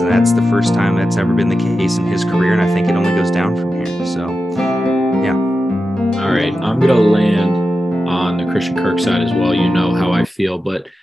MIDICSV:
0, 0, Header, 1, 3, 480
1, 0, Start_track
1, 0, Key_signature, -1, "major"
1, 0, Tempo, 557621
1, 87, Time_signature, 4, 2, 24, 8
1, 8833, End_track
2, 0, Start_track
2, 0, Title_t, "Nylon-string guitar"
2, 0, Program_c, 0, 24
2, 0, Note_on_c, 0, 48, 63
2, 0, Note_on_c, 0, 53, 78
2, 0, Note_on_c, 0, 60, 55
2, 0, Note_on_c, 0, 65, 63
2, 82, Note_on_c, 0, 46, 84
2, 86, Note_off_c, 0, 48, 0
2, 90, Note_off_c, 0, 65, 0
2, 93, Note_on_c, 0, 65, 65
2, 108, Note_off_c, 0, 60, 0
2, 332, Note_on_c, 0, 62, 60
2, 559, Note_off_c, 0, 53, 0
2, 563, Note_on_c, 0, 53, 64
2, 569, Note_on_c, 0, 70, 61
2, 1040, Note_off_c, 0, 46, 0
2, 1051, Note_on_c, 0, 46, 62
2, 1284, Note_off_c, 0, 62, 0
2, 1294, Note_on_c, 0, 62, 61
2, 1524, Note_off_c, 0, 53, 0
2, 1534, Note_on_c, 0, 53, 64
2, 1765, Note_off_c, 0, 65, 0
2, 1775, Note_on_c, 0, 65, 61
2, 1980, Note_off_c, 0, 70, 0
2, 1981, Note_off_c, 0, 46, 0
2, 1983, Note_off_c, 0, 62, 0
2, 1984, Note_off_c, 0, 65, 0
2, 1987, Note_off_c, 0, 53, 0
2, 1997, Note_on_c, 0, 53, 76
2, 2012, Note_on_c, 0, 69, 75
2, 2250, Note_on_c, 0, 65, 62
2, 2472, Note_on_c, 0, 60, 68
2, 2473, Note_off_c, 0, 69, 0
2, 2477, Note_on_c, 0, 67, 64
2, 2618, Note_off_c, 0, 67, 0
2, 2618, Note_on_c, 0, 69, 49
2, 3195, Note_off_c, 0, 65, 0
2, 3198, Note_on_c, 0, 62, 53
2, 3316, Note_off_c, 0, 62, 0
2, 3316, Note_on_c, 0, 65, 53
2, 3435, Note_off_c, 0, 60, 0
2, 3438, Note_on_c, 0, 60, 55
2, 3675, Note_off_c, 0, 69, 0
2, 3685, Note_on_c, 0, 69, 68
2, 3898, Note_off_c, 0, 69, 0
2, 3920, Note_off_c, 0, 65, 0
2, 3922, Note_on_c, 0, 48, 69
2, 3923, Note_off_c, 0, 53, 0
2, 3938, Note_on_c, 0, 55, 65
2, 3939, Note_off_c, 0, 60, 0
2, 3942, Note_on_c, 0, 60, 66
2, 3949, Note_on_c, 0, 64, 65
2, 3954, Note_on_c, 0, 67, 77
2, 4175, Note_off_c, 0, 60, 0
2, 4178, Note_on_c, 0, 60, 66
2, 4400, Note_off_c, 0, 55, 0
2, 4411, Note_on_c, 0, 55, 63
2, 4417, Note_off_c, 0, 67, 0
2, 4420, Note_on_c, 0, 70, 56
2, 4885, Note_off_c, 0, 48, 0
2, 4902, Note_on_c, 0, 43, 60
2, 5132, Note_off_c, 0, 60, 0
2, 5135, Note_on_c, 0, 58, 51
2, 5272, Note_off_c, 0, 58, 0
2, 5272, Note_on_c, 0, 60, 44
2, 5375, Note_on_c, 0, 50, 62
2, 5611, Note_off_c, 0, 50, 0
2, 5624, Note_on_c, 0, 52, 63
2, 5821, Note_off_c, 0, 55, 0
2, 5826, Note_off_c, 0, 70, 0
2, 5830, Note_off_c, 0, 64, 0
2, 5854, Note_off_c, 0, 43, 0
2, 5856, Note_off_c, 0, 52, 0
2, 5857, Note_off_c, 0, 60, 0
2, 5859, Note_on_c, 0, 53, 71
2, 5864, Note_on_c, 0, 69, 73
2, 6102, Note_on_c, 0, 65, 55
2, 6336, Note_off_c, 0, 69, 0
2, 6338, Note_on_c, 0, 60, 57
2, 6348, Note_on_c, 0, 69, 66
2, 6812, Note_on_c, 0, 48, 59
2, 7059, Note_off_c, 0, 65, 0
2, 7062, Note_on_c, 0, 65, 52
2, 7285, Note_off_c, 0, 60, 0
2, 7288, Note_on_c, 0, 60, 66
2, 7527, Note_off_c, 0, 69, 0
2, 7538, Note_on_c, 0, 69, 63
2, 7744, Note_off_c, 0, 69, 0
2, 7767, Note_on_c, 0, 46, 71
2, 7769, Note_off_c, 0, 48, 0
2, 7770, Note_off_c, 0, 65, 0
2, 7773, Note_on_c, 0, 65, 62
2, 7794, Note_off_c, 0, 60, 0
2, 8014, Note_on_c, 0, 62, 62
2, 8234, Note_off_c, 0, 53, 0
2, 8238, Note_on_c, 0, 53, 66
2, 8241, Note_on_c, 0, 70, 56
2, 8708, Note_off_c, 0, 46, 0
2, 8718, Note_on_c, 0, 46, 62
2, 8833, Note_off_c, 0, 46, 0
2, 8833, Note_off_c, 0, 53, 0
2, 8833, Note_off_c, 0, 62, 0
2, 8833, Note_off_c, 0, 65, 0
2, 8833, Note_off_c, 0, 70, 0
2, 8833, End_track
3, 0, Start_track
3, 0, Title_t, "Muted nylon-string guitar strokes"
3, 2954, Note_on_c, 9, 29, 63
3, 3040, Note_off_c, 9, 29, 0
3, 8833, End_track
0, 0, End_of_file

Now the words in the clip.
And that's the first time that's ever been the case in his career. And I think it only goes down from here. So, yeah. All right. I'm going to land on the Christian Kirk side as well. You know how I feel, but